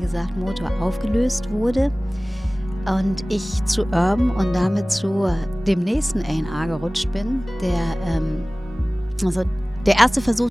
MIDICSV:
0, 0, Header, 1, 4, 480
1, 0, Start_track
1, 0, Key_signature, -6, "minor"
1, 0, Tempo, 437956
1, 35, Time_signature, 4, 2, 24, 8
1, 11496, End_track
2, 0, Start_track
2, 0, Title_t, "Harp"
2, 0, Program_c, 0, 46
2, 513, Note_on_c, 0, 71, 92
2, 756, Note_on_c, 0, 73, 79
2, 2758, Note_off_c, 0, 71, 0
2, 2851, Note_off_c, 0, 73, 0
2, 4352, Note_on_c, 0, 71, 77
2, 4587, Note_on_c, 0, 73, 81
2, 4830, Note_on_c, 0, 75, 91
2, 6598, Note_off_c, 0, 71, 0
2, 6682, Note_off_c, 0, 73, 0
2, 6785, Note_off_c, 0, 75, 0
2, 8190, Note_on_c, 0, 71, 91
2, 8433, Note_on_c, 0, 73, 75
2, 10435, Note_off_c, 0, 71, 0
2, 10528, Note_off_c, 0, 73, 0
2, 11496, End_track
3, 0, Start_track
3, 0, Title_t, "Analog synth pad"
3, 0, Program_c, 1, 89
3, 0, Note_on_c, 1, 51, 81
3, 0, Note_on_c, 1, 54, 76
3, 0, Note_on_c, 1, 58, 76
3, 0, Note_on_c, 1, 61, 74
3, 36, Note_on_c, 1, 65, 96
3, 1916, Note_off_c, 1, 58, 0
3, 1916, Note_off_c, 1, 61, 0
3, 1936, Note_off_c, 1, 65, 0
3, 1956, Note_on_c, 1, 56, 78
3, 1956, Note_on_c, 1, 59, 78
3, 1956, Note_on_c, 1, 66, 94
3, 5757, Note_off_c, 1, 56, 0
3, 5757, Note_off_c, 1, 59, 0
3, 5795, Note_on_c, 1, 61, 79
3, 5796, Note_on_c, 1, 58, 79
3, 7696, Note_off_c, 1, 61, 0
3, 7715, Note_on_c, 1, 63, 77
3, 9590, Note_off_c, 1, 51, 0
3, 9590, Note_off_c, 1, 54, 0
3, 9597, Note_off_c, 1, 58, 0
3, 9616, Note_off_c, 1, 63, 0
3, 9633, Note_on_c, 1, 51, 89
3, 9634, Note_on_c, 1, 54, 75
3, 9634, Note_on_c, 1, 59, 75
3, 9635, Note_on_c, 1, 56, 77
3, 11496, Note_off_c, 1, 51, 0
3, 11496, Note_off_c, 1, 54, 0
3, 11496, Note_off_c, 1, 56, 0
3, 11496, Note_off_c, 1, 59, 0
3, 11496, Note_off_c, 1, 66, 0
3, 11496, End_track
4, 0, Start_track
4, 0, Title_t, "808-style bass"
4, 0, Program_c, 2, 38
4, 35, Note_on_c, 2, 27, 108
4, 726, Note_off_c, 2, 27, 0
4, 756, Note_on_c, 2, 27, 106
4, 1216, Note_off_c, 2, 27, 0
4, 1236, Note_on_c, 2, 27, 105
4, 1926, Note_off_c, 2, 27, 0
4, 1955, Note_on_c, 2, 32, 109
4, 2646, Note_off_c, 2, 32, 0
4, 2676, Note_on_c, 2, 30, 107
4, 3832, Note_off_c, 2, 30, 0
4, 3874, Note_on_c, 2, 32, 111
4, 4565, Note_off_c, 2, 32, 0
4, 4595, Note_on_c, 2, 32, 107
4, 5056, Note_off_c, 2, 32, 0
4, 5074, Note_on_c, 2, 44, 102
4, 5765, Note_off_c, 2, 44, 0
4, 5795, Note_on_c, 2, 27, 110
4, 6256, Note_off_c, 2, 27, 0
4, 6515, Note_on_c, 2, 27, 104
4, 7671, Note_off_c, 2, 27, 0
4, 7715, Note_on_c, 2, 27, 106
4, 8406, Note_off_c, 2, 27, 0
4, 8435, Note_on_c, 2, 27, 111
4, 8896, Note_off_c, 2, 27, 0
4, 8913, Note_on_c, 2, 27, 105
4, 9605, Note_off_c, 2, 27, 0
4, 9634, Note_on_c, 2, 32, 112
4, 10326, Note_off_c, 2, 32, 0
4, 10354, Note_on_c, 2, 30, 106
4, 11496, Note_off_c, 2, 30, 0
4, 11496, End_track
0, 0, End_of_file